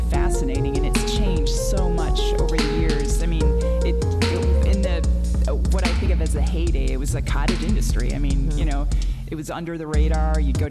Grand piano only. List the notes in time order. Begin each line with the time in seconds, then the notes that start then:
0.14 F4
0.34 A#4
0.55 G#4
0.75 F#4
0.96 G#4
1.26 A#4
1.57 C5
1.77 G#4
1.98 F#4
2.18 G#4
2.38 A#4
2.59 G#4
2.90 G#4
3.41 A#4
3.61 C5
3.82 A#4
4.02 G#4
4.22 A#4
4.53 C5
4.84 C#5